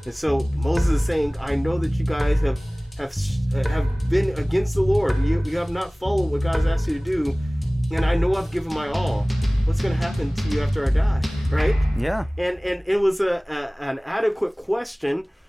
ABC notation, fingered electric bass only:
X:1
M:4/4
L:1/16
Q:"Swing 16ths" 1/4=83
K:Glyd
V:1 name="Fingered electric bass" clef=bass
z D,, C,,2 A,,,2 z2 D,,2 B,,, z A,,,2 z2 | z G,,, B,,,2 G,,, G,,, B,,, z A,,,2 G,,, z G,,,2 z2 | z D,, C,,2 A,,,2 z2 D,,2 B,,, z A,,,2 z2 | z G,,, B,,,2 G,,, G,,, B,,, z A,,, G,,, G,,, z D,,2 C,,2 |
D,,2 z12 z2 |]